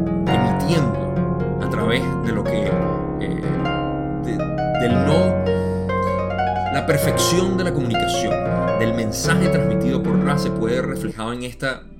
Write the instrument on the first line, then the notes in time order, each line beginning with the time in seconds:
harp
Already playing: E1 E2 E3 F#3 D#4 E4 D#5 E5 G#5 B5 D#6
0.06 G#3
0.26 F#1 F#2 F5 F#5 A#5
0.49 C#4
0.72 F4
0.94 C#4
1.16 F3
1.40 A#3
1.60 C4
1.80 A#3
2.02 F4
2.24 A#3
2.45 G#3 C#5
2.65 C#2 A#3
2.71 F3
2.76 C4
2.81 D#4
3.43 C#2
3.48 F3
3.53 C4
3.59 D#4
3.65 F5
4.39 D#5
4.58 F#5
4.74 F5
4.89 F#2
4.94 G#3 D#5
5.00 A#3
5.05 F4
5.11 C#5
5.46 A#4
5.89 C5
6.07 C#5
6.18 D#5
6.30 F5
6.38 F#5
6.46 G#5
6.56 F#5
6.66 F5
6.77 D#5
6.90 C#5
7.02 A#1
7.07 F3
7.13 C4
7.18 F4
7.94 F5
8.14 C#5
8.31 D#5
8.45 A#1
8.51 F3
8.57 C4
8.62 F4
8.68 C#5
9.24 D2
9.29 F#3
9.35 D4
9.40 E4
9.45 C#5
10.04 D2
10.10 F#3
10.15 D4
10.21 E4
10.26 C5